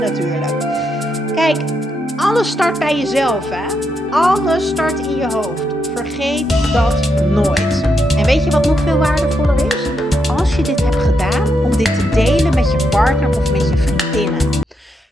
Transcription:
Already playing: D3 A3 F4 B4 G5
0.07 D4, cabasa
0.21 cabasa
0.34 C5
0.48 A4, cabasa
0.60 D4 F5, cabasa
0.75 cabasa
1.01 A4, cabasa
1.14 cabasa
1.28 A4, cabasa
1.40 D4
1.55 cabasa
1.67 D4, cabasa
1.82 cabasa
1.94 C4
2.09 cabasa
2.21 D2 E3 B3 D4 G4, cabasa
2.35 cabasa
2.62 A4, cabasa
2.75 D4, cabasa
2.89 cabasa
3.02 G4
3.15 A4, cabasa
3.28 A4, cabasa
3.42 A4, cabasa
3.55 D4
3.69 cabasa
3.82 D4, cabasa
3.96 cabasa
4.08 B3 G4
4.23 cabasa
4.35 D4, cabasa
4.50 cabasa
4.76 A4, cabasa
4.89 D4, cabasa
5.03 cabasa
5.30 A4, cabasa
5.43 cabasa
5.57 A4, cabasa
5.70 D4
5.84 cabasa
5.97 D4, cabasa
6.11 cabasa
6.23 B3
6.37 cabasa
6.49 D2 D3 A3 D4 F4 D5 E5, kick, open hi-hat, crash, cabasa
6.64 open hi-hat, djembe slap, djembe tone, cabasa
6.76 C5 D5, kick
6.91 djembe slap, cabasa
7.03 open hi-hat, cabasa
7.17 F4, djembe tone, cabasa
7.29 D5
7.44 djembe bass, cabasa
7.56 G2 F4 E5, finger snap, open hi-hat, cabasa
7.71 C4, open hi-hat, djembe bass, cabasa
7.84 A1 F4, djembe slap, djembe tone, djembe bass
7.98 D5, open hi-hat, cabasa
8.10 D2, open hi-hat, cabasa
8.24 kick, open hi-hat, djembe slap, cabasa
8.37 D5
8.51 D5, open hi-hat, cabasa
8.64 D2 D4, kick, open hi-hat, cabasa
8.78 open hi-hat, djembe slap, cabasa
8.90 C5
9.05 kick, djembe slap, cabasa
9.17 D5, open hi-hat, cabasa
9.31 F4, open hi-hat, djembe tone, cabasa
9.44 C5, kick
9.58 djembe bass, cabasa
9.70 F4 B4, finger snap, open hi-hat, cabasa
9.85 C4, open hi-hat, djembe bass, cabasa
9.97 F4 A4, djembe slap
10.12 D2 D5, open hi-hat, djembe slap, cabasa
10.25 open hi-hat, cabasa
10.38 D2, kick, open hi-hat, djembe bass, cabasa
10.52 D2, djembe slap
10.65 D5, open hi-hat, djembe tone, cabasa
10.78 D2 E3 B3 D4 G4 B4, kick, open hi-hat, cabasa
10.92 open hi-hat, djembe slap, djembe tone, cabasa
11.05 B4, kick
11.19 djembe slap, cabasa
11.32 open hi-hat, cabasa
11.46 E4, djembe tone, cabasa
11.72 djembe bass, cabasa
11.85 G2 E4 E5, finger snap, open hi-hat, cabasa
11.99 B3, open hi-hat, djembe bass, cabasa
12.12 A1 E4, djembe slap, djembe tone, djembe bass
12.26 D5, open hi-hat, cabasa
12.39 D2, open hi-hat, cabasa
12.53 kick, open hi-hat, djembe slap, cabasa
12.65 C5
12.80 D5, open hi-hat, cabasa
12.92 D2 D4 B4, kick, open hi-hat, cabasa
13.06 open hi-hat, djembe slap, djembe tone, cabasa
13.19 B4
13.33 kick, djembe slap, cabasa
13.46 open hi-hat, cabasa
13.60 E4, open hi-hat, djembe tone, cabasa
13.73 kick
13.87 djembe bass, cabasa
13.99 E4, finger snap, open hi-hat, cabasa
14.13 B3, open hi-hat, djembe bass, cabasa
14.26 E4, djembe slap
14.40 D2, open hi-hat, djembe slap, cabasa
14.53 D4, open hi-hat, cabasa

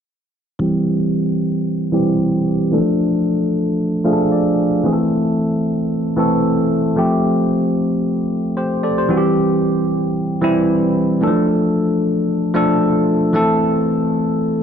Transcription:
0.59 E3 G3 C4 G4
1.92 E3 G3 C4 G4
2.71 E3 A3 D4 A4
2.78 F3
4.04 F3 A3 D4 G#4 F5
4.13 A4
4.32 D5
4.84 E3 A3 C4 G#4
4.93 A4
6.17 E3 A3 C4 A4
6.96 F3 A3 C4 G4
8.57 G4 C5
8.83 A4 D5
8.98 G4 C5
9.09 E3 G3 C4 F#4
9.17 G4
10.41 E3 G3 C4 E4
11.21 E3 A3 D4 A4
11.27 F3
12.54 F3 A3 D4 A4
13.33 E3 A3 C4 A4

